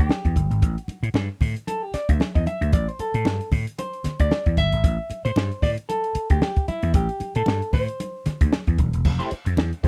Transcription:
0.00 clean electric guitar G4
0.09 snare, high conga
0.25 slap bass E2, kick, closed hi-hat
0.36 slap bass G1, kick, closed hi-hat, high conga
0.50 slap bass G#1, closed hi-hat
0.62 slap bass A1, kick, closed hi-hat, muted conga
0.78 clean electric guitar F#4, closed hi-hat
0.88 muted slap bass stroke, closed hi-hat, muted conga
1.03 slap bass A2, closed hi-hat
1.14 slap bass G2, snare, high conga
1.41 slap bass A2, kick, open hi-hat, low conga
1.56 closed hi-hat
1.67 clean electric guitar A4, closed hi-hat, muted conga
1.82 clean electric guitar G4
1.94 clean electric guitar D5, muted slap bass stroke, snare, closed hi-hat
2.09 slap bass D2, clean electric guitar E5, kick, closed hi-hat
2.20 snare, high conga
2.35 slap bass E2, clean electric guitar D#5, kick, closed hi-hat
2.46 clean electric guitar E5, closed hi-hat, high conga
2.61 slap bass D2, closed hi-hat
2.73 slap bass A1, clean electric guitar D5, kick, closed hi-hat, muted conga
2.88 clean electric guitar C5, closed hi-hat
2.99 clean electric guitar A4, muted slap bass stroke, closed hi-hat, muted conga
3.14 slap bass A2, closed hi-hat
3.25 slap bass G2, snare, high conga
3.41 closed hi-hat
3.52 slap bass A2, kick, open hi-hat, low conga
3.67 closed hi-hat
3.79 clean electric guitar C5, closed hi-hat, muted conga
3.93 closed hi-hat
4.04 muted slap bass stroke, snare, closed hi-hat, low conga
4.19 slap bass D2, clean electric guitar D5, kick, closed hi-hat
4.31 snare, high conga
4.46 slap bass E2, kick, closed hi-hat
4.57 slap bass G1, clean electric guitar E5, kick, closed hi-hat, high conga
4.72 slap bass G#1, closed hi-hat
4.84 slap bass A1, kick, closed hi-hat, muted conga
5.10 muted slap bass stroke, closed hi-hat, muted conga
5.25 slap bass A2, clean electric guitar C5, closed hi-hat
5.36 slap bass G2, snare, high conga
5.51 closed hi-hat
5.62 slap bass A2, clean electric guitar D5, kick, open hi-hat, low conga
5.78 closed hi-hat
5.89 clean electric guitar A4, closed hi-hat, muted conga
6.04 closed hi-hat
6.15 muted slap bass stroke, closed hi-hat
6.30 slap bass D2, clean electric guitar G4, kick, closed hi-hat
6.42 clean electric guitar G4, snare, high conga
6.56 kick, closed hi-hat
6.68 clean electric guitar E4, muted slap bass stroke, closed hi-hat, high conga
6.82 slap bass E2, closed hi-hat
6.94 slap bass A1, clean electric guitar G4, kick, closed hi-hat, muted conga
7.09 closed hi-hat
7.20 muted slap bass stroke, closed hi-hat, muted conga
7.35 slap bass A2, clean electric guitar A4, closed hi-hat
7.46 slap bass G2, snare, high conga
7.62 closed hi-hat
7.73 slap bass A2, clean electric guitar C5, kick, open hi-hat, low conga
7.88 closed hi-hat
8.00 closed hi-hat, muted conga
8.26 muted slap bass stroke, snare, closed hi-hat, low conga
8.41 slap bass D2, kick, closed hi-hat
8.53 snare, high conga
8.67 slap bass E2, kick, closed hi-hat
8.78 slap bass D#1, kick, closed hi-hat, high conga
8.93 slap bass E1, closed hi-hat
9.05 slap bass F1, muted clean electric guitar stroke, kick, crash, muted conga
9.19 clean electric guitar A3 E4 G4 C5, closed hi-hat
9.31 muted clean electric guitar stroke, muted slap bass stroke, closed hi-hat
9.45 slap bass F2, muted clean electric guitar stroke, closed hi-hat
9.57 slap bass E2, muted clean electric guitar stroke, snare, high conga
9.73 closed hi-hat
9.83 slap bass F2, clean electric guitar A3 E4 G4, kick

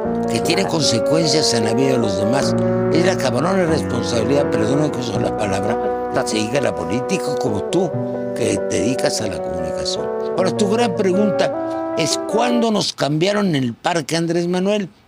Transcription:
0.04 grand piano A#1 A#2, bassoon A#3
0.25 grand piano C#5
0.44 grand piano G4
0.64 grand piano C#5
0.82 bassoon C#4, grand piano G4
1.04 grand piano C#5
1.23 bassoon A#3, grand piano E5
1.42 grand piano C#5
1.62 grand piano G4
1.82 grand piano C#5
2.02 bassoon G3, grand piano G4
2.22 grand piano C#5
2.40 grand piano A#1 A#2, bassoon F#3
2.62 grand piano C#5
2.83 grand piano F#4
3.03 grand piano C#5
3.24 grand piano F#4
3.45 grand piano C#5
3.66 grand piano F#2, bassoon E3
3.90 grand piano A#4
4.13 grand piano F#4
4.38 grand piano A#4
4.64 grand piano F#4
4.89 grand piano A#4
5.13 grand piano B1 B2, bassoon B3
5.38 grand piano B4
5.62 grand piano F#4
5.86 grand piano B4
6.09 grand piano F#4
6.31 grand piano B4
6.55 bassoon B3, grand piano D5
6.79 grand piano B4
7.03 grand piano F#4
7.27 grand piano B4
7.47 bassoon A3, grand piano F#4
7.70 bassoon F#3, grand piano B4
7.91 grand piano B2, bassoon G3
8.14 grand piano B4
8.35 grand piano C#5
8.57 grand piano B4
8.77 grand piano F#4
8.97 grand piano F#5
9.16 bassoon F#3, grand piano E5
9.39 grand piano F#5
9.58 grand piano D5
9.80 grand piano F#4
9.97 bassoon A3, grand piano B4
10.18 grand piano F#4
10.36 grand piano A#2, bassoon A#3
10.57 grand piano C#5
10.76 grand piano D5
10.95 grand piano C#5
11.13 bassoon C#4, grand piano G4
11.34 grand piano G5
11.53 bassoon E4, grand piano F#5
11.72 grand piano G5
11.93 grand piano E5
12.11 grand piano G4
12.30 bassoon D4, grand piano C#5
12.50 grand piano G4

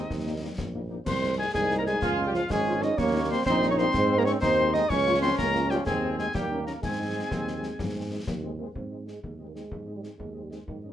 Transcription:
Already playing: euphonium D#3, trombone section C4, cornet D#4, piccolo D#5
0.10 tuba D#2, concert bass drum, snare
0.26 french horn section G3 A#3 D#4
0.42 french horn section G3 A#3 D#4
0.58 tuba A#1, concert bass drum, snare
0.75 french horn section G3 A#3 D#4
0.90 french horn section G3 A#3 D#4
1.06 tuba C2, euphonium C4, cornet C5, piccolo C6, concert bass drum, snare, crash
1.22 french horn section G#3 D#4
1.38 euphonium G#3, french horn section G#3 D#4, cornet G#4, piccolo G#5
1.54 tuba C2, euphonium G#3, trombone section D#4, cornet G#4, piccolo G#5, concert bass drum, snare
1.70 french horn section G#3 D#4, snare
1.78 euphonium A#3, cornet A#4, piccolo A#5
1.85 french horn section G#3 D#4, euphonium G#3, cornet G#4, piccolo G#5, snare
2.02 tuba C#2, trombone section F4, concert bass drum, snare
2.17 french horn section G#3 C#4 F4
2.26 euphonium G3, cornet G4, piccolo G5
2.33 euphonium F3, french horn section G#3 C#4 F4, cornet F4, piccolo F5, snare
2.49 tuba G#1, euphonium G#3, trombone section C#4, cornet G#4, piccolo G#5, concert bass drum, snare
2.66 french horn section G#3 C#4 F4
2.81 french horn section G#3 C#4 F4, euphonium D#4, cornet D#5, piccolo D#6, snare
2.97 tuba D#2, trombone section A#3, euphonium C#4, cornet C#5, piccolo C#6, concert bass drum, snare, crash
3.14 french horn section G3 A#3 D#4
3.30 french horn section G3 A#3 D#4, euphonium C4, cornet C5, piccolo C6
3.45 tuba A#1, euphonium C4, trombone section D#4, cornet C5, piccolo C6, concert bass drum, snare
3.62 french horn section G3 A#3 D#4, snare
3.70 euphonium C#4, cornet C#5, piccolo C#6
3.78 french horn section G3 A#3 D#4, euphonium C4, cornet C5, piccolo C6, snare
3.94 tuba G#2, trombone section C4, concert bass drum, snare
4.10 french horn section G#3 C4 D#4
4.18 euphonium A#3, cornet A#4, piccolo A#5
4.25 french horn section G#3 C4 D#4, euphonium C#4, cornet C#5, piccolo C#6, snare
4.41 tuba D#2, euphonium C4, trombone section D#4, cornet C5, piccolo C6, concert bass drum, snare
4.58 french horn section G#3 C4 D#4
4.73 french horn section G#3 C4 D#4, euphonium D#4, cornet D#5, piccolo D#6, snare
4.89 tuba C#2, trombone section C#4, euphonium C#4, cornet C#5, piccolo C#6, concert bass drum, snare, crash
5.06 french horn section F3 A#3 F4
5.22 french horn section F3 A#3 F4, euphonium C4, cornet C5, piccolo C6
5.38 tuba C#2, euphonium A#3, cornet A#4, piccolo A#5, concert bass drum, snare
5.55 french horn section F3 A#3 F4, snare
5.70 french horn section F3 A#3 F4, euphonium G3, cornet G4, piccolo G5, snare
5.86 tuba D#2, euphonium G#3, trombone section C4, cornet G#4, piccolo G#5, concert bass drum, snare
6.03 french horn section G#3 C4 D#4
6.18 euphonium G#3, french horn section G#3 C4 D#4, cornet G#4, piccolo G#5, snare
6.34 tuba D#2, euphonium G3, trombone section A#3, cornet G4, piccolo G5, concert bass drum, snare
6.51 french horn section A#3 C#4 D#4
6.66 french horn section A#3 C#4 D#4, euphonium A#3, cornet A#4, piccolo A#5, snare
6.82 tuba G#2, euphonium G#3, trombone section C4, cornet G#4, piccolo G#5, concert bass drum, snare, crash
6.99 french horn section G#3 C4 D#4
7.15 french horn section G#3 C4 D#4
7.31 tuba D#2, concert bass drum, snare
7.47 french horn section G#3 C4 D#4, snare
7.62 french horn section G#3 C4 D#4, snare
7.79 tuba G#2, concert bass drum, snare
7.95 french horn section G#3 C4 D#4
8.10 french horn section G#3 C4 D#4
8.27 tuba D#2, concert bass drum, snare
8.43 french horn section G#3 C4 D#4
8.58 french horn section G#3 C4 D#4, euphonium A#3
8.75 tuba G#2, euphonium C4, concert bass drum
8.91 french horn section G#3 C4 D#4, cornet D#5
9.07 french horn section G#3 C4 D#4, euphonium G#3, cornet D#5, snare
9.23 tuba D#2, euphonium G#3, concert bass drum
9.38 french horn section G#3 C4 D#4, cornet D#5
9.48 euphonium A#3
9.55 euphonium G#3, french horn section G#3 C4 D#4, cornet D#5, snare
9.71 tuba G#2, concert bass drum
9.86 french horn section G#3 C4 D#4, cornet D#5
9.96 euphonium G3
10.02 euphonium G#3, french horn section G#3 C4 D#4, cornet D#5, snare
10.19 tuba D#2, euphonium G#3, concert bass drum
10.33 french horn section G#3 C4 D#4, cornet D#5
10.44 euphonium G3
10.50 euphonium G#3, french horn section G#3 C4 D#4, cornet D#5, snare
10.67 tuba G#2, euphonium D#3, concert bass drum
10.83 french horn section G3 C#4 D#4, cornet D#5

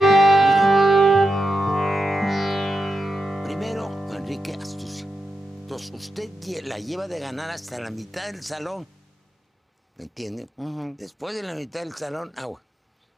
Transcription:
Already playing: tanpura G2 D3 G3, violin G4, harmonium G4
0.09 tanpura G3
0.62 tanpura G3
1.14 tanpura G2
1.67 tanpura D3
2.21 tanpura G3

